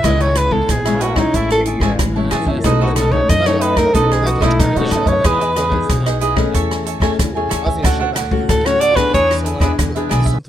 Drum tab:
HH |xxx-xxx-xxx-x-x-|x-x-xxxxxxxxxxxx|xxx-xxx-xxx-x-x-|x-x-xxxxxxxxxxxx|
SD |r-r-rr-r-r-rr-r-|r-r-rr-r-r-rr-r-|r-r-rr-r-r-rr-r-|r-r-rr-r-r-rr-r-|
BD |o--oo--oo--oo--o|o--oo--oo--oo--o|o--oo--oo--oo--o|o--oo--oo--oo--o|